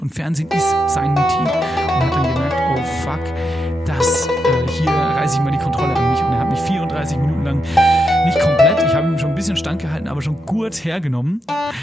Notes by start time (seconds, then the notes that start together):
0.32 E2
0.51 G4
1.16 F#4
1.45 D4 E4
1.53 E4
1.62 G4
1.77 G4
1.88 F#4
2.01 E4
2.12 F#4
2.24 E4
2.36 D4
2.51 C#4
2.76 B3
4.00 B4
4.07 B4
4.14 B4
4.22 B4
4.29 B4
4.37 B4
4.45 B4
4.53 B4
4.68 B4
4.87 G4
5.46 E2
5.78 F#4
5.95 G4
7.77 G5
8.08 F#5
8.36 D5
8.59 E5
8.69 D4
8.77 E4
11.49 D4